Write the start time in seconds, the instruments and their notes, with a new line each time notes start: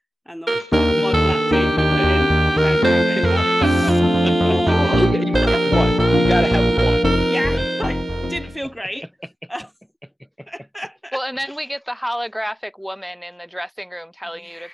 0.47 alto saxophone A#4
0.72 analog synth bass D#2, synth keys D#3 A#3 D4 G4, alto saxophone A#4
1.13 analog synth bass D#2, alto saxophone A4
1.51 analog synth bass D#2, synth keys D#3 A#3 D4 A#4, alto saxophone G4
1.77 analog synth bass D#2, alto saxophone G4
1.91 synth keys D#3 A#3 D4 F#4
1.99 synth keys G4
2.04 analog synth bass D#2
2.30 analog synth bass D#2
2.56 analog synth bass D#2, alto saxophone A#4
2.82 analog synth bass F2, synth keys F3 A3 C4 A4, alto saxophone C5
3.23 analog synth bass F2, alto saxophone A#4
3.37 alto saxophone A4
3.61 analog synth bass F2, synth keys F3 A3 C4 D4, alto saxophone G4
3.88 analog synth bass F2, alto saxophone F4
4.02 synth keys F3 A3 C4 A4
4.14 analog synth bass F2
4.41 analog synth bass F2
4.67 analog synth bass F2, alto saxophone G4
4.93 analog synth bass A#1, synth keys F3 A#3 D4 G4
5.34 analog synth bass A#1, alto saxophone C5
5.47 alto saxophone A#4
5.72 analog synth bass A#1, synth keys F3 A#3 D4 A#4, alto saxophone A4
5.98 analog synth bass A#1, alto saxophone A#4
6.13 synth keys F3 A#3 D4 F4
6.25 analog synth bass A#1
6.51 analog synth bass A#1
6.77 analog synth bass A#1, alto saxophone A#4
7.04 analog synth bass F1, synth keys F3 C4 D#4 A#4, alto saxophone A#4
7.44 analog synth bass F1
7.57 alto saxophone C5
7.82 analog synth bass F1, synth keys F3 C4 D#4 A#4, alto saxophone A#4
8.09 analog synth bass F1
8.23 synth keys F3 C4 D#4 A#4
8.35 analog synth bass F1
8.62 analog synth bass F1
8.88 analog synth bass F1